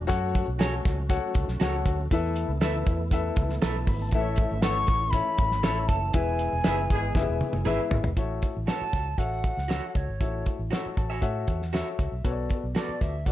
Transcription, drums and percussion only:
0.10 kick loud
0.10 closed hi-hat loud
0.35 kick medium
0.35 closed hi-hat medium
0.61 snare loud
0.61 closed hi-hat loud
0.85 kick medium
0.85 snare soft
0.85 closed hi-hat medium
1.10 kick medium
1.10 closed hi-hat medium
1.34 kick medium
1.34 closed hi-hat medium
1.48 snare soft
1.61 snare loud
1.61 closed hi-hat medium
1.86 kick medium
1.86 closed hi-hat medium
2.11 kick loud
2.11 closed hi-hat loud
2.36 closed hi-hat medium
2.62 snare loud
2.62 closed hi-hat loud
2.86 kick medium
2.86 closed hi-hat medium
3.11 kick medium
3.11 closed hi-hat loud
3.36 kick medium
3.36 closed hi-hat medium
3.49 snare soft
3.62 snare loud
3.62 closed hi-hat medium
3.87 kick medium
3.87 open hi-hat medium
4.11 kick loud
4.11 closed hi-hat loud
4.36 kick loud
4.36 closed hi-hat medium
4.62 snare loud
4.62 closed hi-hat loud
4.87 kick medium
4.87 snare soft
4.87 closed hi-hat medium
5.13 kick medium
5.13 closed hi-hat medium
5.38 kick medium
5.38 closed hi-hat medium
5.51 snare soft
5.64 snare loud
5.64 closed hi-hat medium
5.89 kick medium
5.89 closed hi-hat medium
6.13 kick loud
6.13 closed hi-hat loud
6.39 closed hi-hat medium
6.64 snare loud
6.64 closed hi-hat loud
6.90 kick medium
6.90 closed hi-hat medium
7.15 kick medium
7.15 snare medium
7.41 high tom medium
7.53 high tom medium
7.66 mid tom medium
7.91 floor tom loud
8.04 floor tom medium
8.17 kick medium
8.17 closed hi-hat medium
8.42 kick medium
8.42 closed hi-hat medium
8.68 snare loud
8.68 closed hi-hat medium
8.93 kick medium
8.93 snare soft
8.93 closed hi-hat medium
9.18 kick medium
9.18 closed hi-hat medium
9.44 kick medium
9.44 closed hi-hat medium
9.58 snare soft
9.70 snare medium
9.70 closed hi-hat medium
9.95 kick medium
9.95 closed hi-hat medium
10.21 kick medium
10.21 closed hi-hat medium
10.46 kick medium
10.46 closed hi-hat medium
10.73 snare loud
10.73 closed hi-hat medium
10.97 kick medium
10.97 closed hi-hat medium
11.22 kick medium
11.22 closed hi-hat medium
11.47 kick medium
11.47 closed hi-hat medium
11.62 snare soft
11.74 snare medium
11.74 closed hi-hat medium
11.99 kick medium
11.99 closed hi-hat medium
12.25 kick medium
12.25 closed hi-hat medium
12.49 kick medium
12.49 closed hi-hat medium
12.76 snare loud
12.76 closed hi-hat medium
13.01 kick medium
13.01 snare soft
13.01 closed hi-hat medium
13.26 kick medium
13.26 closed hi-hat medium

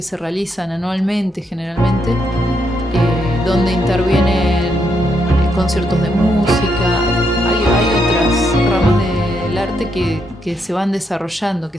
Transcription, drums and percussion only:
1.77 taiko medium
4.13 taiko medium
5.30 taiko medium
6.48 taiko medium
7.66 taiko medium
8.83 taiko medium
9.13 taiko low soft
9.42 taiko low soft
10.01 taiko medium
10.31 taiko high medium
10.60 taiko mid medium
10.89 taiko low medium

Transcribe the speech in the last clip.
se realizan anualmente generalmente, eh, donde intervienen eh, conciertos de música, hay, otras ramas del arte que, se van desarrollando, que